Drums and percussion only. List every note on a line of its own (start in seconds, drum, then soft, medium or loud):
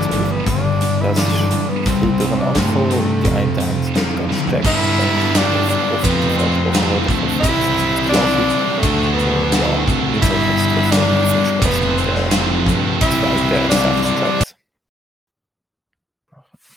0.11 closed hi-hat medium
0.46 kick medium
0.46 closed hi-hat medium
0.81 closed hi-hat medium
1.16 snare medium
1.16 closed hi-hat medium
1.34 snare soft
1.51 closed hi-hat medium
1.86 kick loud
1.86 closed hi-hat medium
2.03 kick medium
2.20 closed hi-hat medium
2.55 kick medium
2.55 snare loud
2.55 closed hi-hat medium
2.91 closed hi-hat medium
3.25 kick loud
3.25 closed hi-hat medium
3.60 closed hi-hat medium
3.95 snare medium
3.95 closed hi-hat medium
4.31 snare medium
4.47 floor tom medium
4.64 kick loud
4.64 crash loud
4.64 shaker loud
5.00 shaker medium
5.17 snare soft
5.35 snare loud
5.35 ride bell medium
5.35 shaker loud
5.69 shaker medium
6.04 kick loud
6.04 ride bell medium
6.04 shaker medium
6.22 shaker soft
6.39 shaker medium
6.74 snare loud
6.74 ride bell medium
6.74 shaker loud
7.09 kick medium
7.09 shaker medium
7.43 kick loud
7.43 ride bell medium
7.43 shaker medium
7.79 shaker medium
8.14 snare loud
8.14 ride bell medium
8.14 shaker medium
8.50 shaker medium
8.83 kick loud
8.83 ride bell medium
8.83 shaker medium
9.03 shaker soft
9.19 shaker medium
9.52 snare loud
9.52 ride bell medium
9.52 shaker medium
9.88 kick medium
9.88 shaker medium
10.22 kick loud
10.22 ride bell medium
10.22 shaker medium
10.59 shaker medium
10.92 snare loud
10.92 ride bell medium
10.92 shaker medium
11.29 shaker medium
11.62 kick loud
11.62 ride bell medium
11.62 shaker loud
11.81 shaker soft
11.98 shaker medium
12.15 snare soft
12.31 snare loud
12.31 ride bell medium
12.31 shaker loud
12.66 kick medium
12.66 shaker medium
13.01 kick loud
13.01 ride bell medium
13.01 shaker medium
13.20 shaker soft
13.37 shaker medium
13.55 shaker soft
13.71 snare loud
13.71 ride bell medium
13.71 shaker loud
14.06 shaker medium
14.26 shaker soft